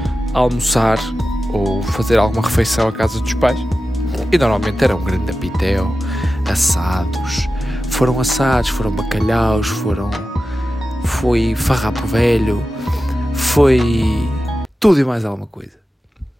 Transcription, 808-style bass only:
X:1
M:4/4
L:1/8
Q:1/4=131
K:B
V:1 name="808-style bass" clef=bass
E,,,4- E,,, E,,,3 | B,,,2 B,, B,,, z B,,,3 | B,,,4- B,,, B,,,2 z | C,,3 C,,2 C,,3 |
E,,,4- E,,, E,,,3 | B,,,2 B,, B,,, z B,,,3 | B,,,4- B,,, B,,,2 z | C,,3 C,,2 C,,3 |]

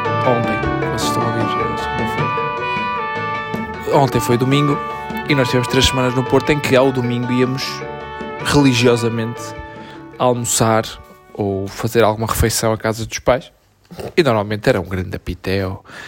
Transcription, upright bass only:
X:1
M:4/4
L:1/16
Q:1/4=155
K:D
V:1 name="Upright bass" clef=bass
A,,,2 z3 C,,3 D,,2 A,,,2 z A,,,3 | D,,2 D,,3 A,,,3 B,,,2 F,,2 z E,,3 | A,,,2 A,,,3 E,,3 D,,2 A,,,2 z A,,,3 | D,,2 D,,3 C,,3 B,,,2 F,,2 z F,,3 |
A,,,2 A,,,3 C,,3 D,,2 A,,,2 B,,,2 C,,2 | D,,2 D,,3 A,,,3 B,,,2 F,,2 z B,,,3 | A,,,2 A,,,3 C,,3 D,,2 A,,,2 z A,,,3 | D,,2 D,,3 C,,3 B,,,2 F,,2 z ^G,,,3 |
A,,,2 A,,,3 C,,3 D,,2 A,,,2 z A,,,3 |]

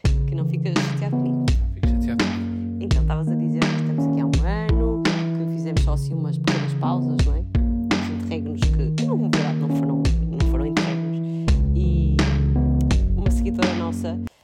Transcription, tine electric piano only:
X:1
M:4/4
L:1/8
Q:"Swing 16ths" 1/4=84
K:C#dor
V:1 name="Tine electric piano" clef=bass
C, E, C, B, F,, A, F,,2 | D, A, D, C E, E E,2 | C, E, C, B, F,, A, F,,2 | D, A, D, C E, E E,2 |
C, E, C, B, F,, A, F,,2 |]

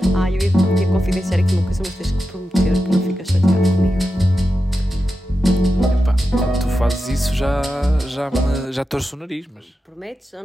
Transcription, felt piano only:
X:1
M:4/4
L:1/16
Q:1/4=83
K:F#dor
V:1 name="Felt piano"
[F,EA] z2 [F,EA]8- [F,EA]3 [F,EA]2 | [F,EA] z2 [F,EA]8- [F,EA]3 [F,EA]2 | [B,Fd] z2 [B,Fd]8- [B,Fd]3 [B,Fd]2 |]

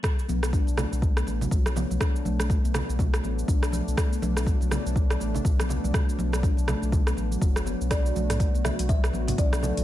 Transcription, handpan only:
X:1
M:4/4
L:1/16
Q:"Swing 16ths" 1/4=122
K:Bm
V:1 name="Handpan"
z2 B, z D z A, z2 B, z F, z2 B, z | D z A, z2 B, z F, z2 B, z D z A, z | z B, z F, z2 B, z D z A, z2 B, z F, | z2 B, z D z A, z2 B, z F, z2 B, z |
D z A, z2 B, z F, z2 B, z D z A, z |]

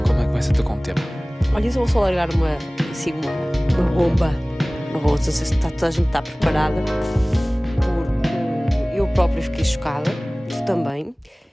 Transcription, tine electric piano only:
X:1
M:4/4
L:1/8
Q:"Swing 16ths" 1/4=66
K:Bbm
V:1 name="Tine electric piano"
[D,DFBe]3 z4 [D,DFBe] | [=B,,=B,^D^A^c]3 z3 [_A,EG=A=c] [_A,EG=Ac] | [B,,B,DAc] [B,,B,DAc]3 z3 [B,,B,DAe] |]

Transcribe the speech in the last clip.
Como é, começa tu com o tema. Olha, eu vou só largar uma, assim, uma, uma bomba. Uma bomba, não sei se está, toda a gente está preparada, porque eu própria fiquei chocada, tu também,